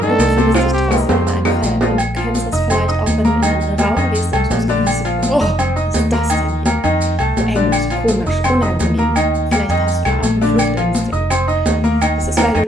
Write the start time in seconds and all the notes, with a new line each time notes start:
Already playing: G2
0.01 D#3 D4 D#4 A4, high conga, low conga, maracas
0.19 C2, high conga, high timbale, maracas
0.37 C3 C4 C5, high conga, maracas
0.54 C3 C4 F4 C5, high timbale, claves, maracas
0.73 G4, high conga, maracas
0.90 D#3 D#4 G4, high conga, low timbale, claves, maracas
1.09 F2 C3 C4 C5, high conga, low timbale, maracas
1.27 high conga, low timbale, maracas
1.45 D#3 D#4 F4, high conga, low timbale, claves, maracas
1.63 A#1, high conga, maracas
1.81 F3 F4 A4, high conga, low timbale, maracas
1.98 low agogo, maracas
2.16 F3 F4 F5, high conga, low agogo, maracas
2.35 high conga, maracas
2.52 F1 D#4 D#5 D#6, maracas
2.70 C4 C5 C6, high conga, low conga, low agogo, maracas
2.88 D#4 D#5 D#6, high conga, maracas
3.06 D#2, high conga, low agogo, maracas
3.25 A#3 A#4 A#5, high conga, maracas
3.43 D#3 D#4 D#5, low agogo, maracas
3.61 high conga, maracas
3.78 A#3 A#4 A#5, high conga, low agogo, maracas
3.96 F2 D#3 D#4 D#5, high conga, low agogo, maracas
4.15 high conga, maracas
4.33 C2 A3 A4 A5, high conga, low agogo, maracas
4.50 A#1, high conga, low timbale, low agogo, maracas
4.68 D3 D4 D5, high conga, maracas
4.87 low agogo, maracas
5.05 F3 F4 F5, high conga, low agogo, maracas
5.23 high conga, maracas
5.41 F1 D#4 D#5 D#6, high conga, maracas
5.59 C4 C5 C6, high conga, low conga, low agogo, maracas
5.76 D#4 D#5 D#6, high conga, maracas
5.94 D#2, high conga, low timbale, low agogo, maracas
6.12 A#3 A#4 A#5, high conga, maracas
6.30 D#3 D#4 D#5, high conga, low agogo, maracas
6.48 high conga, maracas
6.66 A#3 A#4 A#5, high conga, low agogo, maracas
6.84 F2 D#3 D#4 D#5, low agogo, maracas
7.01 high conga, maracas
7.19 C2 A3 A4 A5, high conga, low agogo, maracas
7.37 A#1, high conga, low timbale, low agogo, maracas
7.55 D3 D4 D5, high conga, maracas
7.72 low agogo, claves, maracas
7.90 F3 F4 F5, high conga, low agogo, maracas
8.08 high conga, maracas
8.26 F1 D#4 D#5 D#6, maracas
8.44 C4 C5 C6, high conga, low conga, low agogo, claves, maracas
8.62 D#4 D#5 D#6, high conga, low conga, maracas
8.80 D#2, high conga, low timbale, low agogo, maracas
8.98 A#3 A#4 A#5, high conga, maracas
9.15 D#3 D#4 D#5, high conga, low agogo, claves, maracas
9.34 high conga, maracas
9.51 A#3 A#4 A#5, high conga, low agogo, claves, maracas
9.69 F2 D#3 D#4 D#5, high conga, low agogo, maracas
9.87 high conga, maracas
10.05 C2 A3 A4 A5, high conga, low agogo, claves, maracas
10.23 A#1, high conga, low agogo, maracas
10.41 D3 D4 D5, high conga, maracas
10.59 high conga, low agogo, claves, maracas
10.77 F3 F4 F5, high conga, low agogo, maracas
10.95 high conga, maracas
11.12 F1 D#4 D#5 D#6, high conga, maracas
11.30 C4 C5 C6, high conga, low conga, low agogo, claves, maracas
11.48 D#4 D#5 D#6, high conga, maracas
11.66 D#2, high conga, low timbale, low agogo, maracas
11.84 A#3 A#4 A#5, high conga, maracas
12.02 D#3 D#4 D#5, high conga, low agogo, claves, maracas
12.20 high conga, maracas
12.37 A#3 A#4 A#5, high conga, high timbale, low agogo, claves, maracas
12.55 F2 D#3 D#4 D#5, high conga, low agogo, maracas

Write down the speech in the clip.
du befindest dich trotzdem in einem Feld. Und du kennst das vielleicht auch, wenn du in einen Raum gehst und so das Gefühl hast, oh, was ist das denn hier? Beengt, komisch, unangenehm. Vielleicht hast du da auch einen Fluchtinstinkt. Das ist, weil du